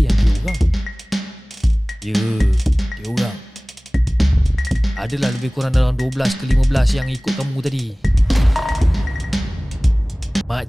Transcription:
0.10 0.56 G#1 loud
0.10 snare loud
0.10 closed hi-hat medium
0.18 snare medium
0.22 kick loud
0.27 snare medium
0.35 closed hi-hat medium
0.48 closed hi-hat medium
0.48 high woodblock medium
0.54 closed hi-hat medium
0.61 0.70 D#2 loud
0.61 kick loud
0.61 closed hi-hat medium
0.74 snare medium
0.86 high woodblock medium
0.99 closed hi-hat medium
1.12 snare loud
1.12 closed hi-hat medium
1.51 closed hi-hat medium
1.54 closed hi-hat soft
1.57 closed hi-hat soft
1.60 kick loud
1.60 closed hi-hat soft
1.64 closed hi-hat medium
1.67 closed hi-hat soft
1.70 closed hi-hat soft
1.73 closed hi-hat soft
1.89 closed hi-hat soft
1.89 high woodblock medium
2.02 closed hi-hat medium
2.15 snare loud
2.15 closed hi-hat medium
2.40 2.59 A#1 medium
2.40 closed hi-hat medium
2.40 high woodblock medium
2.53 closed hi-hat soft
2.57 closed hi-hat soft
2.60 closed hi-hat medium
2.62 closed hi-hat soft
2.66 2.76 C#2 loud
2.66 kick loud
2.66 closed hi-hat medium
2.72 closed hi-hat soft
2.79 snare medium
2.79 closed hi-hat soft
2.92 high woodblock medium
3.05 closed hi-hat medium
3.17 snare loud
3.17 closed hi-hat medium
3.56 closed hi-hat medium
3.69 closed hi-hat medium
3.77 closed hi-hat medium
3.86 closed hi-hat soft
3.94 4.13 B1 medium
3.94 kick medium
3.94 closed hi-hat soft
3.94 high woodblock soft
4.07 kick medium
4.07 closed hi-hat medium
4.20 4.66 C#2 loud
4.20 snare loud
4.33 kick loud
4.37 kick loud
4.41 kick medium
4.46 kick medium
4.46 closed hi-hat medium
4.50 kick medium
4.54 kick soft
4.58 closed hi-hat soft
4.58 high woodblock medium
4.65 closed hi-hat medium
4.67 closed hi-hat soft
4.67 high woodblock medium
4.71 4.81 A#1 loud
4.71 kick loud
4.71 closed hi-hat medium
4.75 closed hi-hat soft
4.75 high woodblock soft
4.84 snare medium
4.97 high woodblock medium
5.10 closed hi-hat medium
5.23 snare loud
5.23 closed hi-hat medium
5.26 closed hi-hat medium
5.29 closed hi-hat soft
5.32 closed hi-hat soft
5.35 closed hi-hat soft
5.39 closed hi-hat soft
5.42 closed hi-hat soft
5.45 closed hi-hat soft
5.61 closed hi-hat medium
5.74 kick loud
5.74 closed hi-hat medium
5.99 closed hi-hat soft
5.99 high woodblock soft
6.12 closed hi-hat medium
6.25 snare loud
6.25 closed hi-hat medium
6.51 6.70 F1 medium
6.51 closed hi-hat medium
6.51 high woodblock medium
6.63 closed hi-hat soft
6.76 6.86 G#1 loud
6.76 kick loud
6.76 closed hi-hat medium
6.89 snare medium
7.02 high woodblock medium
7.15 closed hi-hat medium
7.28 snare loud
7.40 closed hi-hat medium
7.66 closed hi-hat soft
7.79 closed hi-hat medium
8.04 8.23 F#1 loud
8.04 kick soft
8.04 closed hi-hat soft
8.04 high woodblock soft
8.08 kick soft
8.11 kick medium
8.14 kick medium
8.17 kick medium
8.17 closed hi-hat soft
8.30 8.76 G#1 loud
8.30 snare loud
8.30 closed hi-hat medium
8.43 kick loud
8.56 closed hi-hat medium
8.56 cowbell medium
8.59 cowbell medium
8.62 cowbell medium
8.65 closed hi-hat soft
8.65 cowbell soft
8.69 cowbell soft
8.69 high woodblock medium
8.72 closed hi-hat medium
8.72 cowbell soft
8.75 cowbell soft
8.78 8.91 D#2 loud
8.78 kick loud
8.78 closed hi-hat medium
8.78 cowbell soft
8.94 snare medium
9.07 high woodblock medium
9.16 high woodblock soft
9.20 closed hi-hat soft
9.24 high woodblock soft
9.33 snare loud
9.33 closed hi-hat medium
9.71 closed hi-hat soft
9.84 kick loud
9.84 closed hi-hat medium
10.10 closed hi-hat soft
10.22 closed hi-hat medium
10.35 snare loud
10.35 closed hi-hat medium

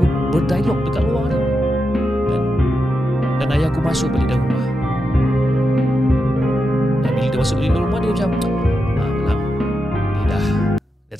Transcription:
0.00 0.95 C#2 loud
0.00 2.54 A#2 medium
0.00 2.58 C#3 medium
0.00 2.55 G#3 medium
0.00 2.56 C4 medium
0.00 0.34 C#4 medium
0.00 2.54 F4 medium
0.00 0.65 F4 medium
0.00 2.56 G#4 medium
0.00 kick loud
0.00 closed hi-hat medium
0.04 0.64 G#4 loud
0.34 0.98 C4 medium
0.65 1.61 F4 medium
0.65 1.26 G#4 medium
0.65 snare medium
0.65 closed hi-hat medium
0.65 tambourine medium
0.98 1.29 D#2 medium
0.98 1.94 C4 medium
0.98 kick medium
1.30 2.23 C#2 loud
1.30 2.65 G#3 medium
1.30 1.96 C5 loud
1.30 closed hi-hat medium
1.62 2.25 F4 medium
1.94 2.90 C4 medium
1.94 2.59 G#4 loud
1.94 snare loud
1.94 closed hi-hat medium
1.94 tambourine medium
2.26 2.57 A#1 medium
2.26 2.58 F4 medium
2.58 3.54 C2 loud
2.58 5.13 C3 loud
2.58 5.11 C3 medium
2.58 5.11 G3 medium
2.58 5.11 A#3 medium
2.58 5.11 D#4 medium
2.58 3.22 G4 medium
2.58 3.09 G4 medium
2.58 7.65 G5 medium
2.58 5.02 A#5 medium
2.58 kick loud
2.58 closed hi-hat medium
2.91 3.54 C4 medium
3.09 3.21 F4 medium
3.22 3.88 G4 medium
3.22 4.18 G4 medium
3.22 snare loud
3.22 closed hi-hat medium
3.22 tambourine medium
3.54 4.15 A#1 loud
3.54 4.50 C4 medium
3.54 kick medium
3.86 5.20 A#3 medium
3.86 4.78 A#4 medium
3.86 5.42 C6 medium
3.86 closed hi-hat medium
4.17 4.78 C2 medium
4.17 4.82 G4 medium
4.17 kick medium
4.50 5.45 C4 medium
4.50 snare loud
4.50 closed hi-hat medium
4.50 tambourine medium
4.82 5.12 A#1 medium
4.82 6.44 G4 medium
5.14 6.06 C2 loud
5.14 7.68 C3 medium
5.14 7.66 D#3 medium
5.14 7.66 G#3 medium
5.14 7.66 C4 medium
5.14 6.10 G#4 medium
5.14 7.66 C5 medium
5.14 kick loud
5.14 closed hi-hat medium
5.46 6.08 C4 medium
5.77 snare medium
5.77 closed hi-hat medium
5.77 tambourine medium
6.09 6.40 C#2 medium
6.09 7.04 C4 medium
6.09 6.33 G4 medium
6.09 kick loud
6.36 6.41 A#4 medium
6.41 7.39 C2 medium
6.41 7.75 G#3 medium
6.41 7.01 G#4 loud
6.41 closed hi-hat medium
7.05 7.75 C4 medium
7.05 7.49 C5 loud
7.05 snare loud
7.05 closed hi-hat medium
7.05 tambourine medium
7.37 7.67 G#1 medium
7.37 7.69 G4 medium
7.68 8.61 A#1 loud
7.68 8.96 A#2 medium
7.68 10.21 C#3 medium
7.68 10.21 F3 medium
7.68 8.95 A#3 medium
7.68 8.95 F4 medium
7.68 8.32 F4 medium
7.68 8.57 G#4 medium
7.68 8.95 A#4 medium
7.68 kick loud
7.68 closed hi-hat medium
8.00 8.63 C#4 medium
8.00 9.25 C#6 medium
8.32 9.28 F4 medium
8.32 snare loud
8.32 closed hi-hat medium
8.32 tambourine medium
8.58 8.65 G#4 medium
8.64 8.95 G#1 medium
8.64 9.03 C#4 medium
8.64 8.96 G4 medium
8.64 kick medium
8.96 9.27 C#2 medium
8.96 10.30 C#3 medium
8.96 10.23 G#3 medium
8.96 10.22 D#4 medium
8.96 10.23 F4 medium
8.96 9.88 G#4 medium
8.96 10.52 F6 medium
8.96 closed hi-hat medium
9.28 9.89 C#2 medium
9.28 9.91 F4 medium
9.28 kick medium
9.60 10.78 D#4 medium
9.60 10.52 G5 medium
9.60 snare loud
9.60 closed hi-hat medium
9.60 tambourine medium
9.91 10.23 G1 medium
9.91 10.24 F4 medium
9.91 10.26 G4 loud
10.24 10.78 G#1 medium
10.24 10.78 D#3 medium
10.24 10.78 F3 medium
10.24 10.78 G#3 medium
10.24 10.78 B3 medium
10.24 10.78 F4 medium
10.24 10.58 G#4 medium
10.24 kick loud
10.24 closed hi-hat medium
10.55 10.78 B3 medium
10.55 10.78 B5 medium
10.59 10.78 F4 medium

